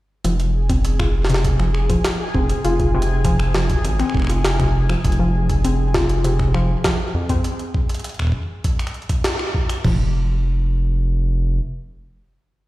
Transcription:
0.24 F1 F3 G#4 G#5, closed hi-hat
0.40 closed hi-hat
0.70 C4, kick, closed hi-hat
0.85 closed hi-hat
1.00 F4, finger snap, kick
1.25 snare
1.29 C3, closed hi-hat
1.34 snare
1.45 kick, closed hi-hat
1.60 F3, finger snap
1.75 finger snap
1.89 F3, kick, closed hi-hat
2.05 snare, closed hi-hat
2.35 F1 C4, kick
2.50 closed hi-hat
2.65 F1 F4, closed hi-hat
2.80 kick, closed hi-hat
2.94 C3
3.02 closed hi-hat
3.25 F3, kick, closed hi-hat
3.40 finger snap
3.55 F3, snare
3.70 kick, closed hi-hat
3.85 G#1, closed hi-hat
3.99 C4, finger snap, closed hi-hat
4.10 finger snap
4.15 F1, finger snap, kick
4.17 finger snap
4.20 finger snap
4.22 finger snap
4.25 finger snap
4.27 F4, finger snap, closed hi-hat
4.45 snare, closed hi-hat
4.60 C3, finger snap, kick, closed hi-hat
4.89 F3, finger snap
5.04 F1, kick, closed hi-hat
5.12 closed hi-hat
5.19 F3
5.50 kick, closed hi-hat
5.65 C4, closed hi-hat
5.94 F4, kick, snare
6.09 closed hi-hat
6.24 C3, closed hi-hat
6.39 finger snap, kick
6.54 F3, finger snap
6.84 F3, kick, snare, closed hi-hat
7.14 F2
7.29 C4, kick, closed hi-hat
7.44 closed hi-hat
7.59 closed hi-hat
7.74 kick
7.89 closed hi-hat
7.94 closed hi-hat
7.99 closed hi-hat
8.04 closed hi-hat
8.09 closed hi-hat
8.14 closed hi-hat
8.19 finger snap, kick
8.22 kick
8.24 kick
8.27 kick
8.29 kick
8.32 kick
8.64 kick, closed hi-hat
8.79 finger snap, closed hi-hat
8.87 finger snap, closed hi-hat
8.94 closed hi-hat
9.02 closed hi-hat
9.09 kick, closed hi-hat
9.24 snare, closed hi-hat
9.39 finger snap
9.55 kick
9.69 finger snap, closed hi-hat
9.84 F1 F3, kick, floor tom, crash

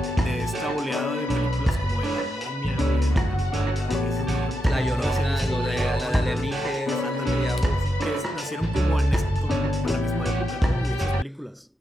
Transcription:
Already playing: B3 F#4 G4 A4 B4 C#5 A5
0.03 closed hi-hat
0.17 A1, kick, cross-stick, closed hi-hat
0.40 closed hi-hat
0.53 G4 C#5 F#5, closed hi-hat
0.78 closed hi-hat
0.90 B3 D4 A4 B4 B5, closed hi-hat
0.96 C#5
1.29 B1 D4 A4 C#5, closed hi-hat
1.53 closed hi-hat
1.66 F#1, kick, cross-stick, closed hi-hat
1.89 closed hi-hat
2.03 D4 A4 C#5, open hi-hat
2.41 closed hi-hat
2.64 A1
2.78 C#2 B3 D4 A4 C#5, closed hi-hat
3.02 closed hi-hat
3.16 F#1 F#4 F#5, kick, cross-stick, closed hi-hat
3.38 closed hi-hat
3.52 G1 D4 A4 C#5, closed hi-hat
3.76 closed hi-hat
3.89 A1 B3 F#4 G4 A4 A5, closed hi-hat
3.94 C#5
4.27 A1 G4 C#5 F#5, closed hi-hat
4.51 closed hi-hat
4.64 B1, kick, cross-stick, closed hi-hat
4.87 closed hi-hat
5.02 F#1 G4 C#5 F#5, closed hi-hat
5.39 A1, closed hi-hat
5.76 G1 G4 C#5 F#5, closed hi-hat
5.99 closed hi-hat
6.13 A1, kick, cross-stick, closed hi-hat
6.36 closed hi-hat
6.51 G4 C#5 F#5, open hi-hat
6.74 closed hi-hat
6.86 B3 D4 A4 B4 B5, closed hi-hat
6.92 C5
6.98 C#5
7.25 B1 D4 A4 C#5, closed hi-hat
7.49 closed hi-hat
7.62 F#1, kick, cross-stick, closed hi-hat
7.85 closed hi-hat
8.00 D4 A4 C#5, cross-stick, closed hi-hat
8.24 cross-stick
8.38 A4 A5, closed hi-hat
8.61 A1
8.75 C#2 D4 A4 C#5, closed hi-hat
8.99 closed hi-hat
9.13 F#1, kick, cross-stick, closed hi-hat
9.35 closed hi-hat
9.48 G1 B3 D4 A4 C#5, closed hi-hat
9.73 closed hi-hat
9.84 B3 E4 G4 G5, closed hi-hat
9.88 A1 G4 C#5
10.24 A1 G4 C#5 F#5, closed hi-hat
10.48 closed hi-hat
10.62 B1, kick, cross-stick, closed hi-hat
10.85 closed hi-hat
10.99 F#1 G4 C#5 F#5, closed hi-hat

